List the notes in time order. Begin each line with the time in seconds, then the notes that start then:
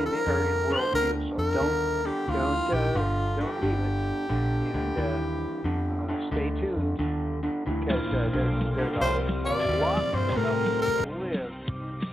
Already playing: G2 E3
0.06 A#4
0.27 F2 G2 D3
0.70 G2 D3 C5
0.93 D2 G2 D3 A#4
1.38 F2 A#4
1.61 D#2 G2 D3
2.05 G2 D3 G4
2.28 D2 G2 E3 F4
2.72 A#1 G4
2.95 G1 G2 D3 F4
3.39 G2 D3 G4
3.62 G1 G2 D3
4.29 A#1 G2 D3
4.74 D2 G2 D3
4.97 D#2 G2 E3
5.64 F2 G2 D3
6.09 G2 D3
6.31 D2 G2 D3
6.77 F2
6.99 D#2 G2 D3
7.43 G2 D3
7.66 D2 G2 E3
8.11 A#1
8.33 B1 G2 D3
8.78 G2 D3
9.01 C2 C3 G3 C5
9.45 D5
9.68 D#2 C3 G3
10.12 G2 C3 G3 C5
10.36 A2 C3 A3 A#4
10.82 A#4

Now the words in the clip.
in the area of worldview. So don't don't uh, don't leave us, and uh, stay tuned because uh, there's there's a, a lot that will help us live